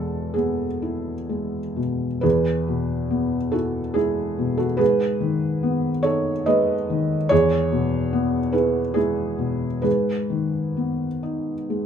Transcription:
0, 0, Header, 1, 2, 480
1, 0, Start_track
1, 0, Key_signature, 4, "major"
1, 0, Tempo, 944882
1, 1139, Time_signature, 3, 2, 24, 8
1, 1140, Tempo, 854701
1, 2580, Tempo, 834492
1, 4980, Tempo, 878477
1, 5460, Tempo, 930233
1, 6490, End_track
2, 0, Start_track
2, 0, Title_t, "Felt piano"
2, 0, Program_c, 0, 0
2, 0, Control_c, 0, 64, 127
2, 0, Note_on_c, 0, 40, 39
2, 0, Note_on_c, 0, 47, 34
2, 0, Note_on_c, 0, 56, 30
2, 0, Note_on_c, 0, 69, 64
2, 172, Note_on_c, 0, 68, 40
2, 177, Note_off_c, 0, 69, 0
2, 182, Note_on_c, 0, 59, 29
2, 328, Note_off_c, 0, 56, 0
2, 418, Note_on_c, 0, 64, 31
2, 568, Note_off_c, 0, 59, 0
2, 658, Note_on_c, 0, 56, 28
2, 804, Note_off_c, 0, 64, 0
2, 896, Note_off_c, 0, 47, 0
2, 896, Note_on_c, 0, 47, 28
2, 899, Note_off_c, 0, 68, 0
2, 1045, Note_off_c, 0, 56, 0
2, 1119, Note_off_c, 0, 40, 0
2, 1124, Note_on_c, 0, 71, 64
2, 1133, Note_on_c, 0, 68, 49
2, 1134, Note_on_c, 0, 40, 39
2, 1135, Note_off_c, 0, 47, 0
2, 1148, Control_c, 0, 64, 0
2, 1244, Control_c, 0, 64, 127
2, 1386, Note_on_c, 0, 47, 31
2, 1623, Note_on_c, 0, 59, 33
2, 1772, Note_off_c, 0, 47, 0
2, 1842, Note_off_c, 0, 68, 0
2, 1855, Note_on_c, 0, 69, 57
2, 1860, Note_off_c, 0, 71, 0
2, 1860, Note_on_c, 0, 66, 42
2, 1866, Note_on_c, 0, 64, 32
2, 2007, Note_off_c, 0, 59, 0
2, 2085, Note_off_c, 0, 66, 0
2, 2091, Note_off_c, 0, 64, 0
2, 2091, Note_on_c, 0, 68, 59
2, 2099, Note_off_c, 0, 69, 0
2, 2099, Note_on_c, 0, 64, 43
2, 2100, Note_on_c, 0, 56, 33
2, 2342, Note_on_c, 0, 47, 35
2, 2435, Note_off_c, 0, 64, 0
2, 2449, Note_on_c, 0, 69, 56
2, 2454, Note_off_c, 0, 68, 0
2, 2457, Note_on_c, 0, 66, 40
2, 2482, Note_off_c, 0, 56, 0
2, 2553, Note_off_c, 0, 40, 0
2, 2558, Note_on_c, 0, 71, 70
2, 2566, Note_on_c, 0, 68, 55
2, 2568, Note_off_c, 0, 66, 0
2, 2568, Note_on_c, 0, 44, 44
2, 2573, Note_off_c, 0, 69, 0
2, 2578, Note_off_c, 0, 47, 0
2, 2587, Control_c, 0, 64, 0
2, 2679, Control_c, 0, 64, 127
2, 2808, Note_on_c, 0, 51, 38
2, 3053, Note_on_c, 0, 59, 39
2, 3198, Note_off_c, 0, 51, 0
2, 3269, Note_off_c, 0, 68, 0
2, 3281, Note_on_c, 0, 73, 76
2, 3289, Note_off_c, 0, 71, 0
2, 3290, Note_on_c, 0, 69, 58
2, 3291, Note_on_c, 0, 63, 41
2, 3440, Note_off_c, 0, 59, 0
2, 3518, Note_off_c, 0, 69, 0
2, 3531, Note_off_c, 0, 73, 0
2, 3531, Note_on_c, 0, 75, 80
2, 3536, Note_on_c, 0, 71, 59
2, 3538, Note_on_c, 0, 56, 40
2, 3681, Note_off_c, 0, 63, 0
2, 3783, Note_on_c, 0, 51, 40
2, 3924, Note_off_c, 0, 56, 0
2, 3993, Note_off_c, 0, 44, 0
2, 3996, Note_off_c, 0, 71, 0
2, 4009, Note_on_c, 0, 73, 89
2, 4016, Note_off_c, 0, 75, 0
2, 4019, Note_on_c, 0, 40, 52
2, 4022, Note_off_c, 0, 51, 0
2, 4023, Note_on_c, 0, 68, 70
2, 4030, Control_c, 0, 64, 0
2, 4111, Control_c, 0, 64, 127
2, 4256, Note_on_c, 0, 47, 40
2, 4490, Note_on_c, 0, 59, 41
2, 4639, Note_off_c, 0, 47, 0
2, 4713, Note_off_c, 0, 68, 0
2, 4718, Note_on_c, 0, 71, 59
2, 4721, Note_on_c, 0, 68, 43
2, 4725, Note_on_c, 0, 64, 38
2, 4730, Note_off_c, 0, 73, 0
2, 4877, Note_off_c, 0, 59, 0
2, 4948, Note_off_c, 0, 68, 0
2, 4956, Note_on_c, 0, 68, 61
2, 4957, Note_off_c, 0, 64, 0
2, 4966, Note_on_c, 0, 64, 45
2, 4967, Note_on_c, 0, 56, 34
2, 4969, Note_off_c, 0, 71, 0
2, 5200, Note_on_c, 0, 47, 33
2, 5355, Note_off_c, 0, 56, 0
2, 5431, Note_off_c, 0, 64, 0
2, 5436, Note_off_c, 0, 40, 0
2, 5436, Note_off_c, 0, 68, 0
2, 5437, Note_on_c, 0, 71, 58
2, 5444, Note_on_c, 0, 68, 42
2, 5447, Note_on_c, 0, 44, 38
2, 5452, Note_off_c, 0, 47, 0
2, 5467, Control_c, 0, 64, 0
2, 5571, Control_c, 0, 64, 127
2, 5687, Note_on_c, 0, 51, 29
2, 5929, Note_on_c, 0, 59, 31
2, 6077, Note_off_c, 0, 51, 0
2, 6167, Note_on_c, 0, 63, 30
2, 6318, Note_off_c, 0, 59, 0
2, 6409, Note_on_c, 0, 56, 31
2, 6490, Note_off_c, 0, 44, 0
2, 6490, Note_off_c, 0, 56, 0
2, 6490, Note_off_c, 0, 63, 0
2, 6490, Note_off_c, 0, 68, 0
2, 6490, Note_off_c, 0, 71, 0
2, 6490, End_track
0, 0, End_of_file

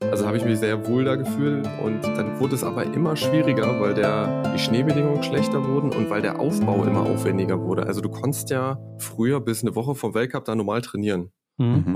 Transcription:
0, 0, Header, 1, 2, 480
1, 0, Start_track
1, 0, Key_signature, 0, "minor"
1, 0, Tempo, 832178
1, 20, Time_signature, 2, 2, 24, 8
1, 500, Tempo, 791557
1, 2420, Tempo, 860832
1, 2900, Tempo, 998336
1, 3380, Tempo, 1162791
1, 3860, Tempo, 1125704
1, 5762, End_track
2, 0, Start_track
2, 0, Title_t, "Nylon-string guitar"
2, 0, Program_c, 0, 24
2, 8, Note_on_c, 0, 72, 76
2, 11, Note_on_c, 0, 45, 61
2, 136, Note_on_c, 0, 64, 41
2, 243, Note_on_c, 0, 74, 73
2, 246, Note_off_c, 0, 72, 0
2, 253, Note_on_c, 0, 57, 44
2, 380, Note_on_c, 0, 69, 38
2, 481, Note_off_c, 0, 74, 0
2, 488, Note_on_c, 0, 76, 70
2, 609, Note_off_c, 0, 64, 0
2, 616, Note_on_c, 0, 64, 47
2, 727, Note_off_c, 0, 76, 0
2, 735, Note_on_c, 0, 77, 72
2, 736, Note_off_c, 0, 57, 0
2, 743, Note_on_c, 0, 57, 43
2, 854, Note_off_c, 0, 69, 0
2, 861, Note_on_c, 0, 69, 46
2, 951, Note_off_c, 0, 45, 0
2, 967, Note_off_c, 0, 77, 0
2, 970, Note_on_c, 0, 76, 90
2, 976, Note_on_c, 0, 50, 62
2, 977, Note_off_c, 0, 64, 0
2, 979, Note_off_c, 0, 69, 0
2, 980, Note_off_c, 0, 57, 0
2, 1101, Note_on_c, 0, 65, 50
2, 1200, Note_off_c, 0, 76, 0
2, 1209, Note_on_c, 0, 74, 79
2, 1216, Note_on_c, 0, 57, 55
2, 1345, Note_on_c, 0, 62, 48
2, 1440, Note_off_c, 0, 74, 0
2, 1449, Note_on_c, 0, 69, 80
2, 1570, Note_off_c, 0, 65, 0
2, 1575, Note_off_c, 0, 69, 0
2, 1577, Note_on_c, 0, 65, 55
2, 1692, Note_off_c, 0, 57, 0
2, 1700, Note_on_c, 0, 57, 54
2, 1818, Note_off_c, 0, 62, 0
2, 1825, Note_on_c, 0, 62, 57
2, 1907, Note_off_c, 0, 50, 0
2, 1922, Note_off_c, 0, 65, 0
2, 1924, Note_on_c, 0, 72, 106
2, 1934, Note_on_c, 0, 48, 88
2, 1937, Note_off_c, 0, 57, 0
2, 1939, Note_off_c, 0, 62, 0
2, 2058, Note_on_c, 0, 64, 55
2, 2160, Note_off_c, 0, 72, 0
2, 2175, Note_on_c, 0, 74, 94
2, 2181, Note_on_c, 0, 57, 65
2, 2302, Note_on_c, 0, 69, 67
2, 2405, Note_off_c, 0, 48, 0
2, 2411, Note_off_c, 0, 74, 0
2, 2420, Note_on_c, 0, 50, 86
2, 2420, Note_on_c, 0, 76, 96
2, 2422, Note_off_c, 0, 64, 0
2, 2422, Note_off_c, 0, 69, 0
2, 2423, Note_off_c, 0, 57, 0
2, 2536, Note_on_c, 0, 60, 59
2, 2643, Note_off_c, 0, 76, 0
2, 2649, Note_on_c, 0, 77, 97
2, 2653, Note_on_c, 0, 57, 52
2, 2780, Note_on_c, 0, 69, 59
2, 2886, Note_off_c, 0, 50, 0
2, 2888, Note_off_c, 0, 77, 0
2, 2900, Note_off_c, 0, 57, 0
2, 2901, Note_off_c, 0, 60, 0
2, 2901, Note_on_c, 0, 76, 108
2, 2902, Note_off_c, 0, 69, 0
2, 2905, Note_on_c, 0, 52, 83
2, 3024, Note_on_c, 0, 60, 60
2, 3121, Note_off_c, 0, 76, 0
2, 3130, Note_on_c, 0, 72, 97
2, 3135, Note_on_c, 0, 57, 57
2, 3256, Note_on_c, 0, 69, 57
2, 3368, Note_off_c, 0, 52, 0
2, 3370, Note_off_c, 0, 72, 0
2, 3382, Note_off_c, 0, 57, 0
2, 3382, Note_off_c, 0, 69, 0
2, 3385, Note_off_c, 0, 60, 0
2, 3390, Note_on_c, 0, 71, 85
2, 3392, Note_on_c, 0, 52, 78
2, 3507, Note_on_c, 0, 62, 60
2, 3629, Note_on_c, 0, 56, 44
2, 3676, Note_on_c, 0, 45, 71
2, 3716, Note_off_c, 0, 52, 0
2, 3721, Note_on_c, 0, 52, 64
2, 3748, Note_off_c, 0, 71, 0
2, 3750, Note_on_c, 0, 68, 50
2, 3771, Note_on_c, 0, 60, 66
2, 3812, Note_off_c, 0, 62, 0
2, 3813, Note_on_c, 0, 64, 67
2, 3858, Note_off_c, 0, 68, 0
2, 3859, Note_on_c, 0, 69, 71
2, 3866, Note_off_c, 0, 56, 0
2, 5068, Note_off_c, 0, 45, 0
2, 5114, Note_off_c, 0, 52, 0
2, 5166, Note_off_c, 0, 60, 0
2, 5210, Note_off_c, 0, 64, 0
2, 5257, Note_off_c, 0, 69, 0
2, 5762, End_track
0, 0, End_of_file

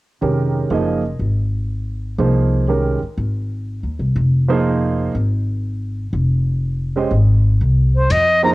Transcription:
0, 0, Header, 1, 6, 480
1, 0, Start_track
1, 0, Key_signature, -4, "minor"
1, 0, Tempo, 493016
1, 205, Time_signature, 4, 2, 24, 8
1, 8315, End_track
2, 0, Start_track
2, 0, Title_t, "Flute"
2, 0, Program_c, 0, 73
2, 7747, Note_on_c, 0, 72, 76
2, 7899, Note_on_c, 0, 75, 86
2, 7914, Note_off_c, 0, 72, 0
2, 8216, Note_off_c, 0, 75, 0
2, 8222, Note_on_c, 0, 82, 77
2, 8280, Note_off_c, 0, 82, 0
2, 8315, End_track
3, 0, Start_track
3, 0, Title_t, "Grand piano"
3, 0, Program_c, 1, 0
3, 206, Note_on_c, 1, 51, 44
3, 210, Note_on_c, 1, 56, 38
3, 211, Note_on_c, 1, 61, 39
3, 216, Note_on_c, 1, 67, 42
3, 219, Note_on_c, 1, 70, 45
3, 671, Note_off_c, 1, 51, 0
3, 672, Note_off_c, 1, 56, 0
3, 673, Note_off_c, 1, 61, 0
3, 675, Note_off_c, 1, 67, 0
3, 677, Note_off_c, 1, 70, 0
3, 688, Note_on_c, 1, 53, 49
3, 691, Note_on_c, 1, 58, 45
3, 694, Note_on_c, 1, 63, 43
3, 697, Note_on_c, 1, 68, 44
3, 699, Note_on_c, 1, 75, 58
3, 979, Note_off_c, 1, 53, 0
3, 981, Note_off_c, 1, 58, 0
3, 982, Note_off_c, 1, 63, 0
3, 984, Note_off_c, 1, 68, 0
3, 985, Note_off_c, 1, 75, 0
3, 2126, Note_on_c, 1, 53, 48
3, 2127, Note_on_c, 1, 58, 43
3, 2127, Note_on_c, 1, 63, 41
3, 2133, Note_on_c, 1, 68, 43
3, 2137, Note_on_c, 1, 72, 50
3, 2591, Note_off_c, 1, 53, 0
3, 2591, Note_off_c, 1, 58, 0
3, 2591, Note_off_c, 1, 63, 0
3, 2594, Note_off_c, 1, 68, 0
3, 2596, Note_off_c, 1, 72, 0
3, 2609, Note_on_c, 1, 56, 42
3, 2610, Note_on_c, 1, 51, 44
3, 2610, Note_on_c, 1, 61, 41
3, 2613, Note_on_c, 1, 67, 42
3, 2622, Note_on_c, 1, 70, 51
3, 2900, Note_off_c, 1, 51, 0
3, 2900, Note_off_c, 1, 56, 0
3, 2900, Note_off_c, 1, 61, 0
3, 2902, Note_off_c, 1, 67, 0
3, 2906, Note_off_c, 1, 70, 0
3, 4367, Note_on_c, 1, 53, 58
3, 4373, Note_on_c, 1, 58, 58
3, 4377, Note_on_c, 1, 63, 61
3, 4380, Note_on_c, 1, 68, 53
3, 4380, Note_on_c, 1, 72, 71
3, 4973, Note_off_c, 1, 53, 0
3, 4976, Note_off_c, 1, 58, 0
3, 4978, Note_off_c, 1, 63, 0
3, 4980, Note_off_c, 1, 68, 0
3, 4980, Note_off_c, 1, 72, 0
3, 6773, Note_on_c, 1, 56, 54
3, 6773, Note_on_c, 1, 61, 49
3, 6779, Note_on_c, 1, 67, 46
3, 6783, Note_on_c, 1, 75, 60
3, 6784, Note_on_c, 1, 72, 50
3, 6911, Note_off_c, 1, 61, 0
3, 6912, Note_off_c, 1, 56, 0
3, 6915, Note_off_c, 1, 67, 0
3, 6916, Note_off_c, 1, 75, 0
3, 6917, Note_off_c, 1, 72, 0
3, 8206, Note_on_c, 1, 53, 56
3, 8210, Note_on_c, 1, 58, 51
3, 8216, Note_on_c, 1, 63, 55
3, 8217, Note_on_c, 1, 68, 51
3, 8217, Note_on_c, 1, 72, 61
3, 8315, Note_off_c, 1, 53, 0
3, 8315, Note_off_c, 1, 58, 0
3, 8315, Note_off_c, 1, 63, 0
3, 8315, Note_off_c, 1, 68, 0
3, 8315, Note_off_c, 1, 72, 0
3, 8315, End_track
4, 0, Start_track
4, 0, Title_t, "Upright bass"
4, 0, Program_c, 2, 32
4, 213, Note_on_c, 2, 29, 62
4, 656, Note_off_c, 2, 29, 0
4, 684, Note_on_c, 2, 30, 65
4, 1131, Note_off_c, 2, 30, 0
4, 1161, Note_on_c, 2, 32, 63
4, 2085, Note_off_c, 2, 32, 0
4, 2125, Note_on_c, 2, 36, 66
4, 2891, Note_off_c, 2, 36, 0
4, 3090, Note_on_c, 2, 32, 66
4, 3689, Note_off_c, 2, 32, 0
4, 3730, Note_on_c, 2, 39, 52
4, 3877, Note_off_c, 2, 39, 0
4, 3887, Note_on_c, 2, 36, 54
4, 4036, Note_off_c, 2, 36, 0
4, 4048, Note_on_c, 2, 29, 73
4, 4968, Note_off_c, 2, 29, 0
4, 5012, Note_on_c, 2, 32, 66
4, 5930, Note_off_c, 2, 32, 0
4, 5965, Note_on_c, 2, 29, 70
4, 6886, Note_off_c, 2, 29, 0
4, 6920, Note_on_c, 2, 32, 70
4, 7369, Note_off_c, 2, 32, 0
4, 7408, Note_on_c, 2, 36, 64
4, 7853, Note_off_c, 2, 36, 0
4, 7890, Note_on_c, 2, 41, 69
4, 8315, Note_off_c, 2, 41, 0
4, 8315, End_track
5, 0, Start_track
5, 0, Title_t, "Muted upright bass strokes"
5, 2935, Note_on_c, 9, 29, 31
5, 3032, Note_off_c, 9, 29, 0
5, 8315, End_track
6, 0, Start_track
6, 0, Title_t, "Drums"
6, 7888, Note_on_c, 9, 51, 37
6, 7986, Note_off_c, 9, 51, 0
6, 8315, End_track
0, 0, End_of_file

